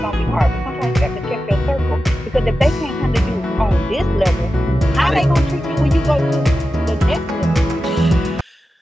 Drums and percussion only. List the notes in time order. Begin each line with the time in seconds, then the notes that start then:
0.41 kick
0.82 clap
0.96 kick, snare, clap
1.51 kick
2.06 kick, snare, clap
2.61 kick, crash
3.16 kick, snare, clap
3.71 kick
4.26 kick, snare, clap
4.81 kick, closed hi-hat, shaker
4.95 closed hi-hat, shaker
5.09 shaker
5.23 closed hi-hat, shaker
5.36 kick, snare, clap, closed hi-hat, shaker
5.50 closed hi-hat, shaker
5.63 shaker
5.77 closed hi-hat, shaker
5.91 kick, closed hi-hat, shaker
6.05 closed hi-hat, shaker
6.18 shaker
6.32 closed hi-hat, shaker
6.46 kick, snare, clap, closed hi-hat, shaker
6.60 closed hi-hat, shaker
6.74 shaker
6.87 closed hi-hat, shaker
7.01 kick, closed hi-hat, shaker
7.15 closed hi-hat, shaker
7.29 shaker
7.43 closed hi-hat, shaker
7.56 kick, snare, clap, closed hi-hat, shaker
7.70 closed hi-hat, shaker
7.84 shaker
7.97 closed hi-hat, shaker
8.11 kick, closed hi-hat, shaker
8.25 closed hi-hat, shaker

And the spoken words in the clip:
gonna be hard, but sometimes you have to check your circle because if they can't handle you on this level, How they- they gonna treat you when you go to the next level?